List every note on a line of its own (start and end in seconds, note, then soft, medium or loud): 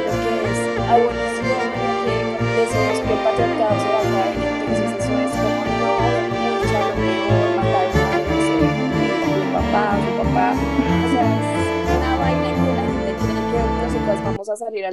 0.00 0.11 A3 soft
0.00 0.12 E4 medium
0.00 0.11 C5 soft
0.07 2.66 A#3 soft
0.07 0.43 A#3 soft
0.07 2.67 D4 soft
0.07 2.67 F4 soft
0.07 0.42 F5 soft
0.12 0.20 A#1 soft
0.12 0.20 A#2 soft
0.12 0.41 A#2 soft
0.12 0.47 F4 medium
0.12 0.43 D5 soft
0.44 0.52 A#1 soft
0.44 0.52 A#2 soft
0.44 0.74 A#2 soft
0.44 0.76 A#3 soft
0.44 0.80 A#4 medium
0.44 0.76 D5 soft
0.44 0.75 F5 soft
0.76 0.85 A#1 soft
0.76 0.85 A#2 soft
0.76 1.06 A#2 soft
0.76 1.08 A#3 soft
0.76 0.97 G4 medium
0.76 1.09 D5 soft
0.76 1.07 F5 soft
0.95 1.10 A4 medium
1.08 1.17 A#1 soft
1.08 1.18 A#2 soft
1.08 1.39 A#2 soft
1.08 1.41 A#3 soft
1.08 1.42 A#4 medium
1.08 1.41 D5 soft
1.08 1.40 F5 soft
1.41 1.50 A#1 soft
1.41 1.50 A#2 soft
1.41 1.71 A#2 soft
1.41 1.73 A#3 soft
1.41 1.58 C5 medium
1.41 1.73 D5 soft
1.41 1.73 F5 soft
1.59 1.66 A#4 medium
1.74 1.82 A#1 soft
1.74 1.82 A#2 soft
1.74 2.04 A#2 soft
1.74 2.06 A#3 soft
1.74 2.09 G4 medium
1.74 2.06 D5 soft
1.74 2.05 F5 soft
2.06 2.15 A#1 soft
2.06 2.15 A#2 soft
2.06 2.36 A#2 soft
2.06 2.38 A#3 soft
2.06 2.40 A4 medium
2.06 2.38 D5 soft
2.06 2.38 F5 soft
2.39 2.47 A#1 soft
2.39 2.69 A#2 soft
2.39 2.48 A#2 soft
2.39 2.71 A#3 soft
2.39 2.72 A#4 medium
2.39 2.71 D5 soft
2.39 2.71 F5 soft
2.68 3.96 C4 soft
2.68 3.97 D#4 soft
2.68 3.98 F4 soft
2.72 2.80 A1 soft
2.72 2.80 A2 soft
2.72 3.01 A2 soft
2.72 3.04 C4 soft
2.72 2.91 C5 medium
2.72 3.03 D#5 soft
2.72 3.03 F5 soft
2.89 3.05 A4 medium
3.04 3.12 A1 soft
3.04 3.34 A2 soft
3.04 3.13 A2 soft
3.04 3.36 C4 soft
3.04 3.40 G4 medium
3.04 3.35 D#5 soft
3.04 3.36 F5 soft
3.37 3.45 A1 soft
3.37 3.67 A2 soft
3.37 3.45 A2 soft
3.37 3.69 C4 soft
3.37 3.56 F4 medium
3.37 3.68 D#5 soft
3.37 3.68 F5 soft
3.55 3.70 D#4 medium
3.69 3.78 A1 soft
3.69 3.78 A2 soft
3.69 4.00 A2 soft
3.69 4.02 C4 soft
3.69 4.04 G4 medium
3.69 4.02 D#5 soft
3.69 4.01 F5 soft
3.99 4.10 A#1 soft
3.99 5.27 A#3 soft
3.99 5.28 D4 soft
3.99 5.29 F4 soft
3.99 4.33 D5 soft
3.99 4.33 F5 soft
4.03 4.11 A#2 soft
4.03 4.32 A#2 soft
4.03 4.34 A#3 soft
4.03 4.21 F4 medium
4.20 4.35 E4 medium
4.35 4.43 A#1 soft
4.35 4.43 A#2 soft
4.35 4.65 A#2 soft
4.35 4.67 A#3 soft
4.35 4.70 D4 medium
4.35 4.66 D5 soft
4.35 4.66 F5 soft
4.67 4.75 A#1 soft
4.67 4.97 A#2 soft
4.67 4.76 A#2 soft
4.67 4.87 A3 medium
4.67 4.99 A#3 soft
4.67 4.99 D5 soft
4.67 4.99 F5 soft
4.85 5.01 A#3 medium
5.00 5.08 A#1 soft
5.00 5.08 A#2 soft
5.00 5.30 A#2 soft
5.00 5.32 A#3 soft
5.00 5.33 C4 medium
5.00 5.32 D5 soft
5.00 5.32 F5 soft
5.29 5.41 A#1 medium
5.29 6.58 A#3 soft
5.29 6.58 D4 soft
5.29 6.59 G4 soft
5.33 5.41 A#2 soft
5.33 5.63 A#2 soft
5.33 5.65 A#3 soft
5.33 5.68 D4 medium
5.33 5.65 D5 soft
5.33 5.65 G5 soft
5.66 5.74 A#1 soft
5.66 5.74 A#2 soft
5.66 5.95 A#2 soft
5.66 5.98 A#3 soft
5.66 6.01 G4 medium
5.66 5.97 D5 soft
5.66 5.97 G5 soft
5.98 6.06 A#1 soft
5.98 6.07 A#2 soft
5.98 6.28 A#2 soft
5.98 6.30 A#3 soft
5.98 6.17 E4 medium
5.98 6.30 D5 soft
5.98 6.30 G5 soft
6.16 6.31 F4 medium
6.31 6.39 A#1 soft
6.31 6.39 A#2 soft
6.31 6.61 A#2 soft
6.31 6.63 A#3 soft
6.31 6.65 G4 medium
6.31 6.63 D5 soft
6.31 6.63 G5 soft
6.60 6.71 A1 soft
6.60 6.71 A2 medium
6.60 7.88 A3 soft
6.60 6.95 A3 soft
6.60 7.89 C#4 soft
6.60 7.90 E4 soft
6.60 6.80 A4 medium
6.60 6.96 C#5 soft
6.60 6.95 E5 soft
6.64 6.93 A2 soft
6.81 6.87 G4 medium
6.96 7.04 A1 medium
6.96 7.04 A2 soft
6.96 7.26 A2 soft
6.96 7.27 A3 soft
6.96 7.31 E4 medium
6.96 7.28 C#5 soft
6.96 7.27 E5 soft
7.28 7.36 A1 medium
7.28 7.37 A2 medium
7.28 7.59 A2 soft
7.28 7.60 A3 soft
7.28 7.61 F4 medium
7.28 7.60 C#5 soft
7.28 7.60 E5 soft
7.61 7.69 A1 medium
7.61 7.70 A2 medium
7.61 7.91 A2 soft
7.61 7.93 A3 soft
7.61 7.94 G4 medium
7.61 7.93 C#5 soft
7.61 7.93 E5 soft
7.90 8.02 D2 medium
7.90 9.19 A3 soft
7.90 8.26 A3 medium
7.90 9.20 D4 soft
7.90 9.21 F4 soft
7.90 8.25 F5 medium
7.94 8.02 D3 medium
7.94 8.24 D3 soft
7.94 8.01 A4 medium
7.94 8.26 D5 soft
8.12 8.18 F4 medium
8.26 8.34 D2 soft
8.26 8.35 D3 soft
8.26 8.57 D3 soft
8.26 8.58 A3 soft
8.26 8.62 E4 medium
8.26 8.59 D5 soft
8.26 8.58 F5 soft
8.59 8.67 D2 medium
8.59 8.67 D3 medium
8.59 8.89 D3 soft
8.59 8.91 A3 soft
8.59 8.77 D4 medium
8.59 8.91 D5 soft
8.59 8.91 F5 soft
8.77 8.92 C4 medium
8.92 9.00 D2 medium
8.92 9.00 D3 soft
8.92 9.22 D3 soft
8.92 9.25 A3 soft
8.92 9.27 E4 medium
8.92 9.25 D5 soft
8.92 9.24 F5 soft
9.22 9.33 D2 medium
9.22 9.55 D3 soft
9.22 9.33 D3 medium
9.22 9.57 G3 medium
9.22 9.44 D4 medium
9.22 10.51 E4 soft
9.22 9.57 A#4 soft
9.22 9.57 E5 soft
9.43 9.58 C4 medium
9.57 9.65 D2 medium
9.57 9.66 D3 medium
9.57 9.88 D3 soft
9.57 9.90 G3 soft
9.57 9.91 A#3 medium
9.57 9.90 A#4 soft
9.57 9.90 E5 soft
9.90 9.98 D2 medium
9.90 10.21 D3 soft
9.90 9.99 D3 medium
9.90 10.22 G3 soft
9.90 10.10 A3 medium
9.90 10.23 A#4 soft
9.90 10.23 E5 soft
10.08 10.26 A#3 medium
10.23 10.31 D2 medium
10.23 10.32 D3 medium
10.23 10.54 D3 soft
10.23 10.56 G3 soft
10.23 10.58 C4 medium
10.23 10.56 A#4 soft
10.23 10.56 E5 soft
10.52 10.87 C#2 medium
10.52 11.22 A3 soft
10.52 11.83 E4 soft
10.56 10.87 C#3 medium
10.56 10.86 C#3 soft
10.56 11.19 E3 medium
10.56 10.89 C#4 medium
10.56 11.19 A4 medium
10.56 11.18 E5 medium
10.89 11.20 F2 medium
10.89 11.19 F3 soft
10.89 11.20 F3 medium
10.89 11.24 E4 medium
11.22 11.53 A2 medium
11.22 11.87 E3 medium
11.22 11.53 A3 medium
11.22 11.52 A3 soft
11.22 11.39 C#4 medium
11.22 11.87 A4 soft
11.22 11.87 E5 soft
11.39 11.57 D4 medium
11.54 11.85 F2 medium
11.54 11.86 F3 medium
11.54 11.85 F3 soft
11.54 11.87 E4 medium
11.84 12.19 D2 medium
11.84 12.18 A3 soft
11.84 13.17 D4 soft
11.84 13.17 F4 soft
11.84 11.94 F4 medium
11.88 12.19 D3 medium
11.88 12.18 D3 soft
11.88 13.19 F3 medium
11.88 13.19 A4 soft
11.88 13.21 D5 medium
12.05 12.20 E4 medium
12.21 12.52 E2 medium
12.21 12.53 E3 medium
12.21 12.52 E3 soft
12.21 12.56 D4 medium
12.54 12.85 F2 medium
12.54 12.86 F3 medium
12.54 12.85 F3 soft
12.54 12.74 C4 medium
12.72 12.90 A#3 medium
12.88 13.19 C2 medium
12.88 13.19 C3 soft
12.88 13.20 C3 medium
12.88 13.22 A3 medium
13.18 13.53 A1 medium
13.18 14.37 A3 soft
13.18 14.37 D4 soft
13.18 14.37 E4 soft
13.18 14.37 A4 soft
13.22 13.53 A2 medium
13.22 13.53 A2 soft
13.22 14.37 E3 soft
13.22 14.37 A3 medium
13.22 14.37 D5 medium
13.55 13.87 C2 soft
13.55 13.87 C3 soft
13.55 13.86 C3 soft
13.90 14.21 D2 soft
13.90 14.21 D3 soft
13.90 14.20 D3 soft
14.23 14.37 A#1 soft
14.23 14.37 A#2 soft